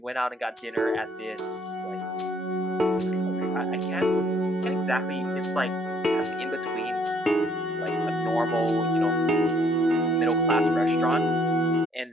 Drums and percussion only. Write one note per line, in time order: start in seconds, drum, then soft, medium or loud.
0.57 shaker soft
1.38 shaker soft
2.19 shaker soft
3.00 shaker soft
3.81 shaker soft
4.63 shaker soft
5.44 shaker soft
6.25 shaker soft
7.06 shaker soft
7.87 shaker soft
8.68 shaker soft
9.49 shaker soft
10.30 shaker soft
11.11 shaker soft